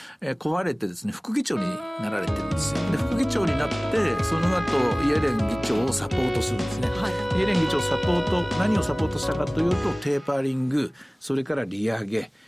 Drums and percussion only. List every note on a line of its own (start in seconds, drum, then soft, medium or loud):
2.28 kick loud
2.28 closed hi-hat medium
2.39 closed hi-hat medium
2.51 kick medium
2.51 closed hi-hat medium
2.63 closed hi-hat soft
2.75 snare loud
2.75 closed hi-hat medium
2.87 closed hi-hat medium
2.99 kick medium
2.99 closed hi-hat medium
3.12 closed hi-hat soft
3.23 closed hi-hat medium
3.36 closed hi-hat soft
3.47 kick medium
3.47 closed hi-hat medium
3.59 closed hi-hat soft
3.71 snare loud
3.71 closed hi-hat medium
3.83 closed hi-hat soft
3.95 closed hi-hat medium
4.08 closed hi-hat soft
4.19 kick loud
4.19 closed hi-hat medium
4.32 closed hi-hat medium
4.43 kick medium
4.43 closed hi-hat medium
4.56 closed hi-hat soft
4.68 snare loud
4.68 closed hi-hat medium
4.80 closed hi-hat medium
4.91 kick medium
4.91 closed hi-hat medium
5.04 closed hi-hat soft
5.16 kick medium
5.16 closed hi-hat medium
5.28 closed hi-hat soft
5.39 kick medium
5.39 closed hi-hat medium
5.51 closed hi-hat soft
5.63 snare loud
5.63 closed hi-hat medium
5.76 closed hi-hat soft
5.88 closed hi-hat medium
6.00 closed hi-hat soft
6.11 kick loud
6.11 closed hi-hat medium
6.24 closed hi-hat medium
6.35 kick medium
6.35 closed hi-hat medium
6.47 closed hi-hat soft
6.59 snare loud
6.59 closed hi-hat medium
6.71 closed hi-hat medium
6.83 kick medium
6.83 closed hi-hat medium
6.95 closed hi-hat soft
7.07 closed hi-hat medium
7.19 closed hi-hat soft
7.31 kick medium
7.31 closed hi-hat medium
7.42 closed hi-hat soft
7.55 snare loud
7.55 closed hi-hat loud
7.66 closed hi-hat soft
7.79 closed hi-hat medium
7.91 closed hi-hat soft
8.03 kick loud
8.03 closed hi-hat medium
8.15 closed hi-hat medium
8.27 kick medium
8.27 closed hi-hat medium
8.39 closed hi-hat soft
8.51 snare loud
8.51 closed hi-hat medium
8.63 closed hi-hat soft
8.75 kick medium
8.75 closed hi-hat medium
8.87 closed hi-hat soft
8.99 kick medium
8.99 closed hi-hat medium
8.99 high tom soft
9.11 closed hi-hat soft
9.11 high tom medium
9.23 closed hi-hat medium
9.35 closed hi-hat soft
9.35 mid tom medium
9.47 closed hi-hat medium
9.47 mid tom medium
9.59 closed hi-hat soft
9.71 kick loud
9.71 crash medium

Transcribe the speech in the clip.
えー、壊れてですね、副議長になられてるんですよ。で、副議長になって、その後、イエレン議長をサポートするんですね。はい、イエレン議長サポート、何をサポートしたかというと、テーパーリング、それから利上げ、